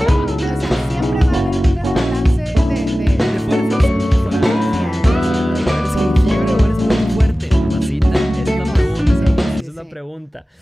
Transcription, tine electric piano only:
0.07 B3 D#4 E4 G#4
1.00 B3 D#4 E4 G#4
1.31 A#3 C#4 E4 F#4
1.83 A#3 C#4 E4 F#4
2.55 A3 C#4 D4 E4
3.48 A3 C#4 D4 F#4
4.31 A3 C#4 D4 F#4
5.03 G3 B3 D4 F#4
5.95 G3 B3 D4 F#4
6.26 G3 A3 C#4 F4
6.78 G3 A3 C#4 F4
7.51 F#3 A3 C#4 E4
8.01 F#3 A3 C#4 F#4
9.06 F3 A3 C#4 E4
9.12 F#3

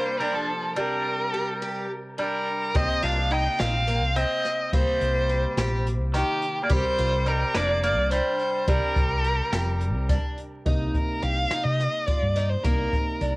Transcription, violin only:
Already playing: C5
0.19 A#4
0.34 A4
0.76 A#4
2.20 A#4
2.76 D#5
3.03 F5
3.32 G5
3.59 F5
4.16 D#5
4.73 C5
6.15 G4
6.65 D5
6.72 C5
7.28 A#4
7.57 D5
7.85 D5
8.13 C5
8.69 A#4
10.95 A#4
11.23 F5
11.64 D#5
12.06 D5
12.49 C5
12.64 A#4

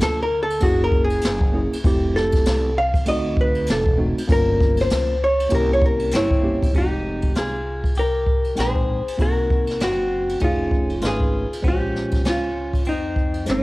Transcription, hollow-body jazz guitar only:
0.03 A4
0.23 A#4
0.43 A4
0.63 F#4
0.84 A#4
1.04 G#4
2.16 A4
2.78 F5
3.08 D#5
3.41 B4
3.71 A4
4.32 A#4
4.81 C5
5.24 C#5
5.55 A#4
5.73 C#5
5.86 A#4
6.16 E4 C#5
6.78 G4
7.38 G#4
7.99 A#4
8.60 C5
9.22 A#4
9.84 F#4
10.44 F4
11.06 G#4
11.68 G4
12.30 F4
12.89 D#4
13.51 C#4

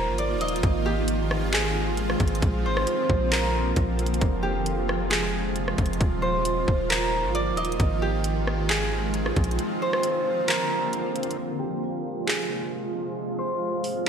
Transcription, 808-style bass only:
0.07 G1
0.35 D#1
0.63 G#1
2.20 G#1
2.42 A#1
2.65 G#1
3.10 A#1
3.77 A#1
4.21 F1
5.78 F1
6.01 D#1
6.68 D#1
7.24 G1
7.52 D#1
7.80 G#1
9.37 A#1

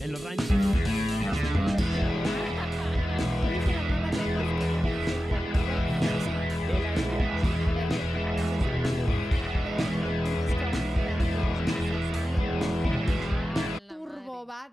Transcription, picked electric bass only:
0.50 G1
0.73 E1
0.85 A1
1.20 G1
1.32 D2
1.56 G1
1.78 E1
2.14 G#1
2.49 E1
2.85 E2
3.20 B1
3.55 E2
3.90 E1
4.25 E1
4.61 E2
4.97 E1
5.31 E1
5.55 E1
5.91 G#1
6.27 E1
6.62 E2
6.97 B1
7.32 E2
7.67 E1
8.02 E1
8.37 E2
8.73 E1
9.08 E1
9.31 E1
9.68 G#1
10.03 E1
10.37 E2
10.73 B1
11.08 E2
11.43 E1
11.79 E1
12.14 E2
12.49 E1
12.84 E1
13.08 E1
13.43 G#1

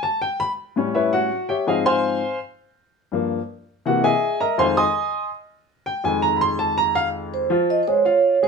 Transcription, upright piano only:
0.03 A5
0.22 G5
0.40 B5
0.76 A2 G3 C#4
0.95 E4 B4 C#5 E5
1.13 F#4 F#5
1.49 G4 C#5 E5 G5
1.67 G#2 F3 C4 G#4 D#5 F5 G#5
1.86 C5 F5 G#5 C6
3.12 G2 F3 A#3
3.86 C3 E3 A#3 F#4 F#5
4.04 G#4 D#5 E5 G#5
4.40 A#4 D#5 E5 A#5
4.58 F2 D#3 G#3 C5 F5 G#5 C6
4.77 D#5 G#5 C6 D#6
5.86 G5
6.04 F2 D#3 G#3 G#5
6.22 A#5
6.37 B5
6.41 C6
6.59 A5
6.78 A#5
6.95 F5
7.50 F3 F4
7.88 G#3 G#4
8.05 F4 F5
8.43 G#3 G#4

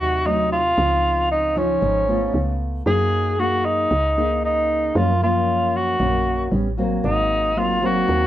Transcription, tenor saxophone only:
Already playing: F#4
0.26 D#4
0.52 F4
1.31 D#4
1.57 C#4
2.87 G#4
3.40 F#4
3.65 D#4
4.45 D#4
4.97 F4
5.23 F4
5.76 F#4
7.04 D#4
7.58 F4
7.86 F#4

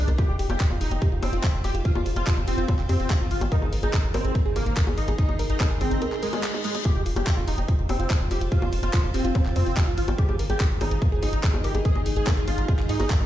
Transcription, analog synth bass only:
0.08 C2
0.29 F1
0.39 F1
0.50 F1
0.71 F1
0.81 F1
0.91 F1
1.12 F1
1.23 F1
1.33 F1
1.54 F1
1.64 F1
1.75 F1
1.96 F1
2.06 F1
2.16 F1
2.37 F1
2.48 F1
2.58 F1
2.79 F1
2.89 F2
3.00 F1
3.21 G#1
3.31 G#1
3.41 G#1
3.62 G#1
3.73 G#1
3.83 G#1
4.04 G#1
4.14 G#1
4.25 G#1
4.46 G#1
4.56 G#1
4.66 G#1
4.87 G#1
4.98 G#1
5.08 G#1
5.29 G#1
5.39 G#1
5.50 G#1
5.71 G#1
5.81 G#1
5.91 G#1
6.96 F1
7.06 F1
7.16 F1
7.37 F1
7.48 F1
7.58 F1
7.79 F1
7.89 F1
8.00 F1
8.21 F1
8.31 F1
8.41 F1
8.62 F1
8.73 F1
8.83 F1
9.04 F1
9.14 F1
9.25 F1
9.46 F1
9.56 F2
9.66 F1
9.87 G#1
9.98 G#1
10.08 G#1
10.29 G#1
10.39 G#1
10.50 G#1
10.71 G#1
10.81 G#1
10.91 G#1
11.12 G#1
11.23 G#1
11.33 G#1
11.54 G#1
11.64 G#1
11.75 G#1
11.95 G#1
12.06 G#1
12.16 G#1
12.37 G#1
12.48 G#1
12.58 G#1
12.79 G#1
12.89 G#2
13.00 G#1
13.21 G#1

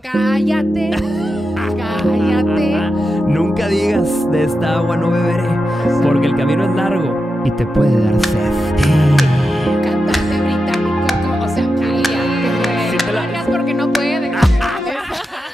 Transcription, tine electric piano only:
0.14 G#3 D#4 F4 C5
2.04 G#3 D#4 F4 C5
3.95 A#3 C#4 F4 C5
5.85 A#3 C#4 F4 C5
7.75 G#3 D#4 F4 C5
9.66 G#3 D#4 F4 C5
10.85 C6
10.97 G#5
11.09 G5
11.33 F5
11.56 A#3 C#4 F4 C5
13.47 A#3 C#4 F4 C5

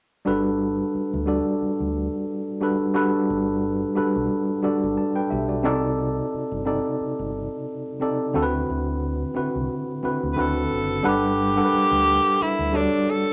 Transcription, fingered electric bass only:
0.27 G1
0.95 muted fingered electric bass stroke
1.13 D2
1.62 muted fingered electric bass stroke
1.80 D2
3.30 G1
3.98 muted fingered electric bass stroke
4.16 B1
4.64 muted fingered electric bass stroke
4.83 G1
5.32 B1
5.66 C2
6.34 muted fingered electric bass stroke
6.51 G1
7.00 muted fingered electric bass stroke
7.19 G1
8.35 D2
8.69 D2
9.37 muted fingered electric bass stroke
9.55 C2
10.04 muted fingered electric bass stroke
10.23 D2
10.38 D2
10.72 F#1
11.06 G1
11.73 muted fingered electric bass stroke
11.91 D2
12.40 muted fingered electric bass stroke
12.59 D2

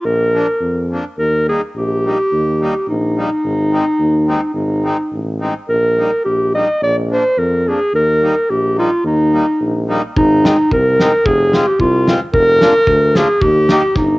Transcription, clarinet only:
0.05 A#4
1.18 A#4
1.49 G#4
1.77 G4
2.89 D#4
4.54 D#4
5.69 A#4
6.25 G4
6.55 D#5
6.83 D5
7.13 C5
7.38 A#4
7.68 G#4
7.95 A#4
8.50 G4
8.79 F4
9.06 D#4
10.18 D#4
10.73 A#4
11.26 G#4
11.68 G4
11.80 F4
12.34 A#4
13.16 G#4
13.42 G4
13.97 D#4

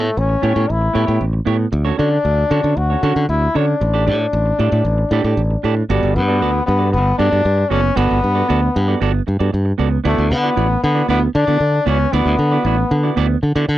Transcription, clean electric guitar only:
0.04 muted clean electric guitar stroke
0.16 muted clean electric guitar stroke
0.29 muted clean electric guitar stroke
0.42 B3 E4 G4 C#5
0.55 B3 E4 G4 C#5
0.68 muted clean electric guitar stroke
0.81 muted clean electric guitar stroke
0.93 B3 E4 G4 C#5
1.07 B3 E4 G4 C#5
1.33 muted clean electric guitar stroke
1.45 B3 E4 G4 C#5
1.59 muted clean electric guitar stroke
1.72 muted clean electric guitar stroke
1.85 C#4 F#4 A4 C#5
1.98 C#4 F#4 A4 C#5
2.11 muted clean electric guitar stroke
2.24 muted clean electric guitar stroke
2.38 muted clean electric guitar stroke
2.50 C#4 F#4 A4 C#5
2.63 C#4 F#4 A4 C#5
2.77 muted clean electric guitar stroke
2.90 C#4 F#4 A4 C#5
3.03 C#4 F#4 A4 C#5
3.16 muted clean electric guitar stroke
3.42 muted clean electric guitar stroke
3.55 C#4 F#4 A4 C#5
3.68 muted clean electric guitar stroke
3.81 muted clean electric guitar stroke
3.94 D4 G4 A4 D5
4.06 D4 G4 A4 D5
4.20 muted clean electric guitar stroke
4.33 muted clean electric guitar stroke
4.46 muted clean electric guitar stroke
4.59 D4 G4 A4 D5
4.71 D4 G4 A4 D5
4.86 muted clean electric guitar stroke
4.98 muted clean electric guitar stroke
5.12 D4 G4 A4 D5
5.24 D4 G4 A4 D5
5.51 muted clean electric guitar stroke
5.63 D4 G4 A4 D5
5.77 muted clean electric guitar stroke
5.89 B3 F#4 A4 D5
6.15 muted clean electric guitar stroke
6.28 B3 F#4 A4 D5
6.41 B3 F#4 A4 D5
6.53 muted clean electric guitar stroke
6.66 muted clean electric guitar stroke
6.79 B3 F#4 A4 D5
6.92 muted clean electric guitar stroke
7.06 muted clean electric guitar stroke
7.18 B3 F#4 A4 D5
7.31 B3 F#4 A4 D5
7.46 muted clean electric guitar stroke
7.58 muted clean electric guitar stroke
7.70 B3 F#4 A4 D5
7.83 muted clean electric guitar stroke
7.96 B3 F#4 A4 D5
8.23 muted clean electric guitar stroke
8.35 B3 F#4 A4 D5
8.48 B3 F#4 A4 D5
8.63 muted clean electric guitar stroke
8.75 muted clean electric guitar stroke
8.88 B3 F#4 A4 D5
9.01 B3 F#4 A4 D5
9.14 muted clean electric guitar stroke
9.27 muted clean electric guitar stroke
9.39 B3 F#4 A4 D5
9.52 muted clean electric guitar stroke
9.65 muted clean electric guitar stroke
9.78 B3 F#4 A4 D5
9.91 muted clean electric guitar stroke
10.04 B3 E4 F#4 D5
10.30 muted clean electric guitar stroke
10.43 B3 E4 F#4 D5
10.56 B3 E4 F#4 D5
10.70 muted clean electric guitar stroke
10.83 muted clean electric guitar stroke
10.95 B3 E4 F#4 D5
11.08 B3 E4 F#4 D5
11.22 muted clean electric guitar stroke
11.35 muted clean electric guitar stroke
11.47 B3 E4 F#4 D5
11.74 muted clean electric guitar stroke
11.86 B3 E4 F#4 D5
12.00 muted clean electric guitar stroke
12.12 B3 E4 F#4 D5
12.39 muted clean electric guitar stroke
12.52 B3 E4 F#4 D5
12.65 B3 E4 F#4 D5
12.78 muted clean electric guitar stroke
12.91 muted clean electric guitar stroke
13.03 B3 E4 F#4 D5
13.16 B3 E4 F#4 D5
13.29 muted clean electric guitar stroke
13.42 muted clean electric guitar stroke
13.55 B3 E4 F#4 D5

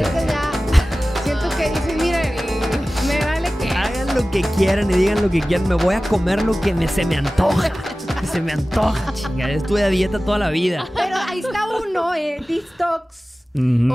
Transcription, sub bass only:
0.04 A1
0.53 A1
0.92 A1
1.26 A1
1.65 E1
1.99 A1
2.48 A1
2.87 A1
3.21 A1
3.60 E1
3.94 A1
4.43 E2
4.82 A1
5.17 E1
5.55 B1
5.90 E1
6.39 E1
6.77 E1
8.82 A1

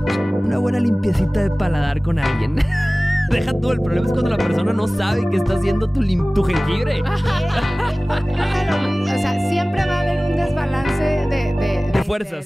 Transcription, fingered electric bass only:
0.07 G2
1.15 G1
1.87 G1
2.23 G1
3.31 G1
4.38 G2
5.46 G1
6.18 G1
6.54 G1
7.62 G1
8.69 G2
9.77 G1
10.49 G1
10.86 G1
11.94 C2

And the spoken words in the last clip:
una buena limpiecita de paladar con alguien. Deja tú, el problema es cuando la persona no sabe que está haciendo tu, lim- tu jengibre. Eh, eh, volvemos lo mismo. O sea, siempre va a haber un desbalance de... De, De fuerzas.